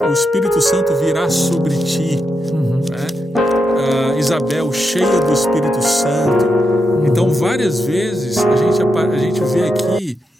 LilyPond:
\new Staff \with { instrumentName = "Tine electric piano" } { \time 4/4 \key bes \dorian \tempo 4 = 72 << { bes'8 aes'16 des''8 r16 <des f c'>8 r2 | r2 r8 bes''16 aes''16 f''16 des''8 r16 | r2. r16 c''16 ees''16 des''16 | } \\ { r1 | <bes des' aes' c''>4. r8 <bes des' aes' c''>4. <bes, aes f' ges' bes'>8~ | <bes, aes f' ges' bes'>4 r4 <bes, aes f' ges' aes'>4. r8 | } >> }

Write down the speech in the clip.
O Espírito Santo virá sobre ti. Uhum. Né? Uh, Isabel, cheia do Espírito Santo. Uhum. Então, várias vezes a gente, a gente vê aqui